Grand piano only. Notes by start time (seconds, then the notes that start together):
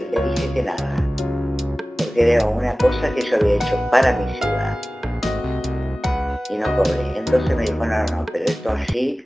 Already playing: F#3 C#4 F4 C#5
0.16 F4 C#5
1.18 F#3 C#4 F4
2.79 B3 D#4 F#4 A#4 B4
3.60 B4 F#5
4.02 B3 F#4 A#4
4.41 G#4 F5
5.23 A3 C4 F#4 D#5
6.04 B4 F#5
6.65 F#4 D#5
7.26 F#3 B3 D#4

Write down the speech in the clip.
Le dije que nada, porque era una cosa que yo había hecho para mi ciudad. Y no cobré. Entonces me dijo, no, no, no, pero esto así,